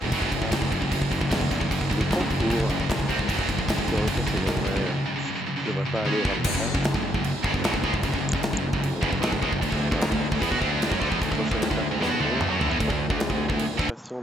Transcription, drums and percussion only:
0.02 kick medium
0.12 kick medium
0.12 crash medium
0.22 kick medium
0.32 kick medium
0.32 crash medium
0.42 kick medium
0.52 kick medium
0.52 snare loud
0.52 crash medium
0.62 kick medium
0.72 kick medium
0.72 crash medium
0.82 kick medium
0.92 kick medium
0.92 crash medium
1.02 kick medium
1.12 kick medium
1.12 crash medium
1.21 kick medium
1.31 kick medium
1.31 snare loud
1.31 crash medium
1.41 kick medium
1.51 kick medium
1.51 crash medium
1.61 kick medium
1.71 kick medium
1.71 crash medium
1.81 kick medium
1.91 kick medium
1.91 crash medium
2.01 kick medium
2.11 kick medium
2.11 snare loud
2.11 crash medium
2.21 kick medium
2.31 kick medium
2.31 crash medium
2.40 kick medium
2.50 kick medium
2.50 crash medium
2.60 kick medium
2.70 kick medium
2.70 crash medium
2.80 kick medium
2.90 kick medium
2.90 snare loud
2.90 crash medium
3.00 kick medium
3.09 kick medium
3.09 crash medium
3.19 kick medium
3.29 kick medium
3.29 crash medium
3.39 kick medium
3.49 kick medium
3.49 crash medium
3.59 kick medium
3.69 kick medium
3.69 snare loud
3.69 crash medium
3.78 kick medium
3.88 kick medium
3.88 crash medium
3.98 kick medium
4.08 kick medium
4.08 crash medium
4.17 kick medium
4.27 kick medium
4.27 crash medium
4.37 kick medium
4.47 kick medium
4.47 snare loud
4.47 crash medium
4.57 kick medium
4.67 kick medium
4.67 crash medium
4.77 kick medium
6.05 high tom medium
6.25 kick medium
6.44 kick medium
6.44 crash loud
6.44 crash medium
6.55 kick medium
6.75 kick loud
6.84 snare loud
6.84 crash medium
6.94 kick medium
7.14 kick medium
7.24 crash medium
7.44 kick loud
7.54 kick medium
7.64 snare loud
7.64 crash medium
7.74 kick loud
7.84 kick medium
7.94 kick medium
8.03 kick medium
8.03 crash medium
8.14 kick medium
8.33 kick loud
8.43 snare loud
8.43 crash medium
8.53 kick medium
8.73 kick medium
8.83 crash medium
9.03 kick loud
9.13 kick medium
9.23 snare loud
9.23 crash medium
9.32 kick medium
9.43 kick medium
9.53 kick medium
9.62 kick medium
9.62 crash medium
9.72 kick medium
9.92 kick loud
10.01 snare loud
10.01 crash medium
10.12 kick loud
10.32 kick medium
10.42 kick loud
10.42 crash medium
10.52 kick medium
10.62 kick medium
10.82 snare loud
10.82 crash medium
10.92 kick loud
11.02 kick medium
11.12 kick medium
11.22 kick medium
11.22 crash medium
11.32 kick medium
11.52 kick medium
11.62 snare loud
11.62 crash medium
11.71 kick medium
12.02 snare medium
12.21 high tom medium
12.41 mid tom loud
12.61 floor tom loud
12.80 kick loud
12.80 crash medium
12.90 kick medium
13.10 kick loud
13.20 snare loud
13.20 crash medium
13.30 kick medium
13.50 kick loud
13.59 crash medium
13.79 kick loud

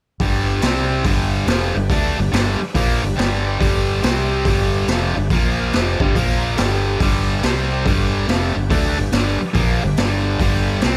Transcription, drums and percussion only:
0.20 kick loud
0.20 open hi-hat soft
0.62 snare loud
0.62 open hi-hat medium
1.05 kick loud
1.05 open hi-hat medium
1.47 snare loud
1.47 open hi-hat medium
1.90 kick loud
1.90 open hi-hat medium
2.33 snare loud
2.33 open hi-hat soft
2.75 kick loud
2.75 open hi-hat medium
3.19 snare loud
3.19 open hi-hat medium
3.61 kick medium
3.61 open hi-hat medium
4.03 snare loud
4.03 open hi-hat soft
4.45 kick loud
4.45 open hi-hat medium
4.88 snare loud
4.88 open hi-hat medium
5.30 kick loud
5.30 open hi-hat medium
5.73 snare medium
5.73 open hi-hat soft
6.00 kick loud
6.15 kick medium
6.15 open hi-hat medium
6.57 snare loud
6.57 open hi-hat medium
7.00 kick loud
7.00 open hi-hat soft
7.43 snare medium
7.43 open hi-hat soft
7.86 kick loud
7.86 open hi-hat medium
8.29 snare loud
8.29 open hi-hat medium
8.70 kick loud
8.70 open hi-hat medium
9.12 snare loud
9.12 open hi-hat medium
9.55 kick loud
9.55 open hi-hat soft
9.97 snare loud
9.97 open hi-hat medium
10.40 kick loud
10.40 open hi-hat medium
10.81 snare loud
10.81 open hi-hat medium

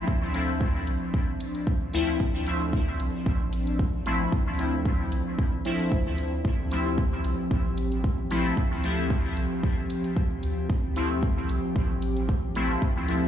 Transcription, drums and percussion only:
0.08 kick loud
0.34 closed hi-hat medium
0.61 kick loud
0.87 closed hi-hat medium
1.14 kick loud
1.40 closed hi-hat medium
1.55 closed hi-hat soft
1.67 kick loud
1.93 closed hi-hat medium
2.20 kick loud
2.47 closed hi-hat medium
2.73 kick loud
3.00 closed hi-hat medium
3.26 kick loud
3.53 closed hi-hat medium
3.67 closed hi-hat soft
3.79 kick loud
4.06 closed hi-hat medium
4.32 kick loud
4.59 closed hi-hat medium
4.85 kick loud
5.12 closed hi-hat medium
5.39 kick loud
5.65 closed hi-hat medium
5.79 closed hi-hat soft
5.92 kick loud
6.18 closed hi-hat medium
6.45 kick loud
6.71 closed hi-hat medium
6.98 kick loud
7.24 closed hi-hat medium
7.51 kick loud
7.78 closed hi-hat medium
7.92 closed hi-hat soft
8.04 kick loud
8.31 closed hi-hat medium
8.57 kick loud
8.84 closed hi-hat medium
9.10 kick loud
9.37 closed hi-hat medium
9.63 kick loud
9.90 closed hi-hat medium
10.04 closed hi-hat soft
10.16 kick loud
10.43 closed hi-hat medium
10.70 kick loud
10.96 closed hi-hat medium
11.23 kick loud
11.49 closed hi-hat medium
11.76 kick loud
12.02 closed hi-hat medium
12.17 closed hi-hat soft
12.29 kick loud
12.55 closed hi-hat medium
12.82 kick loud
13.08 closed hi-hat medium

